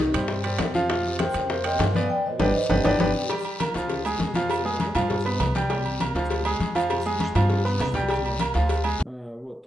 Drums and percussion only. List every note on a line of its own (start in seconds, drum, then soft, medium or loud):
0.14 high bongo soft
0.14 high conga soft
0.14 low conga medium
0.14 high timbale loud
0.14 short guiro medium
0.28 high bongo medium
0.28 high conga soft
0.28 long guiro medium
0.44 high conga soft
0.44 high timbale medium
0.59 high bongo medium
0.59 low bongo medium
0.59 high conga medium
0.59 high timbale loud
0.59 low timbale medium
0.59 short guiro medium
0.74 high bongo soft
0.74 high conga medium
0.74 short guiro medium
0.89 high bongo medium
0.89 high conga soft
0.89 high timbale medium
0.89 long guiro medium
1.05 high conga soft
1.19 high bongo medium
1.19 high conga medium
1.19 high timbale medium
1.19 short guiro medium
1.34 high timbale medium
1.34 short guiro medium
1.50 high bongo medium
1.50 high conga soft
1.50 long guiro medium
1.64 high conga soft
1.64 high timbale loud
1.79 high bongo medium
1.79 low bongo medium
1.79 high conga medium
1.79 high timbale medium
1.79 low timbale medium
1.79 short guiro medium
1.95 high conga medium
1.95 short guiro medium
2.40 low bongo loud
2.40 high conga loud
2.40 high timbale loud
2.40 long guiro loud
2.70 low bongo loud
2.70 high conga loud
2.70 high timbale loud
2.70 long guiro loud
2.84 low bongo loud
2.84 high conga loud
2.84 high timbale loud
2.84 long guiro loud
3.00 low bongo loud
3.00 high conga loud
3.00 high timbale medium
3.00 long guiro loud
3.29 cowbell loud
3.29 high conga soft
3.29 low agogo loud
3.29 long guiro medium
3.45 high conga soft
3.45 low agogo medium
3.60 cowbell medium
3.60 high conga loud
3.60 low agogo loud
3.60 short guiro medium
3.74 cowbell medium
3.74 high conga soft
3.74 short guiro medium
3.89 cowbell loud
3.89 high conga soft
3.89 low agogo medium
3.89 long guiro medium
4.05 high conga soft
4.05 low agogo loud
4.19 cowbell medium
4.19 high conga medium
4.19 short guiro medium
4.34 cowbell medium
4.34 high conga medium
4.34 low agogo medium
4.34 short guiro medium
4.50 cowbell loud
4.50 high conga soft
4.50 low agogo loud
4.50 long guiro medium
4.65 high conga soft
4.80 cowbell medium
4.80 high conga medium
4.80 low agogo medium
4.80 short guiro medium
4.95 cowbell medium
4.95 high conga soft
4.95 low conga medium
4.95 low agogo loud
4.95 short guiro medium
5.10 cowbell loud
5.10 high conga soft
5.10 low conga medium
5.10 long guiro medium
5.26 high conga soft
5.26 low agogo medium
5.40 cowbell medium
5.40 high conga medium
5.40 low timbale medium
5.40 low agogo loud
5.40 short guiro medium
5.55 cowbell medium
5.55 high conga medium
5.55 short guiro medium
5.70 cowbell loud
5.70 high conga soft
5.70 low agogo medium
5.70 long guiro medium
5.86 high conga soft
5.86 low agogo medium
6.00 cowbell medium
6.00 high conga medium
6.00 low agogo loud
6.00 short guiro medium
6.15 cowbell medium
6.15 high conga soft
6.15 short guiro medium
6.30 cowbell loud
6.30 high conga soft
6.30 low agogo medium
6.30 long guiro medium
6.45 high conga soft
6.45 low agogo loud
6.60 cowbell medium
6.60 high conga medium
6.60 short guiro medium
6.75 cowbell medium
6.75 high conga medium
6.75 low agogo medium
6.75 short guiro medium
6.90 cowbell loud
6.90 high conga soft
6.90 low agogo loud
6.90 long guiro medium
7.06 high conga soft
7.20 cowbell medium
7.20 high conga loud
7.20 low agogo medium
7.20 short guiro medium
7.35 cowbell medium
7.35 high conga medium
7.35 low agogo loud
7.35 short guiro medium
7.50 cowbell loud
7.50 long guiro medium
7.66 low agogo medium
7.79 cowbell medium
7.79 low conga loud
7.79 low timbale medium
7.79 low agogo loud
7.79 short guiro medium
7.94 cowbell medium
7.94 low conga loud
7.94 short guiro medium
8.09 cowbell loud
8.09 high conga soft
8.09 low agogo loud
8.09 long guiro medium
8.24 high conga soft
8.24 low agogo medium
8.39 cowbell medium
8.39 high conga loud
8.39 low agogo loud
8.39 short guiro medium
8.54 cowbell medium
8.54 high conga soft
8.54 short guiro medium
8.69 cowbell loud
8.69 high conga soft
8.69 low agogo medium
8.69 long guiro medium
8.84 high conga soft
8.84 low agogo loud